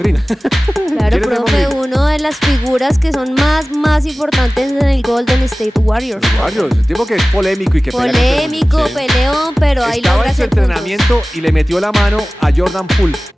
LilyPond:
\new DrumStaff \with { instrumentName = "Drums" } \drummode { \time 4/4 \tempo 4 = 126 <hh bd>16 hh16 hh16 hh16 <hc hh bd>16 hh16 <hh ss>16 hh16 <hh bd>16 hh16 <hh ss>16 hh16 <hc hh bd>16 hh16 <hh ss>16 hh16 | <hh bd>16 hh16 hh16 <hc hh>16 <hc hh bd>16 hh16 hh16 hh16 <hh bd>16 hh16 <hh ss>16 hh16 <hc hh bd>16 hh16 hh16 hh16 | <hh bd>16 hh16 hho16 hh16 <hc hh bd>16 hh16 <hho ss>16 hh16 <hh bd>16 hh16 <hho ss>16 hh16 <hc hh bd>16 hh16 <hho ss>16 hh16 | <hh bd>16 hh16 hho16 hh16 <hc hh bd>16 hh16 hho16 hh16 <hh bd>16 hh16 <hho ss>16 hh16 <hc hh bd>16 hh16 hho16 hh16 |
<hh bd>16 hh16 hho16 hh16 <hc hh bd>16 hh16 <hho ss>16 hh16 <hh bd>16 hh16 <hho ss>16 hh16 <hc hh bd>16 hh16 <hho ss>16 hh16 | <hh bd>16 hh16 hho16 hh16 <hc hh bd>16 hh16 <hho bd>16 hh16 <hh bd>16 hh16 <hho ss>16 hh16 <hc hh bd>16 hh16 hho16 hh16 | <hh bd>16 hh16 hho16 hh16 <hc hh bd>16 hh16 <hho ss>16 hh16 <hh bd>16 hh16 <hho ss>16 hh16 <hc hh bd>16 hh16 <hho ss>16 hh16 | }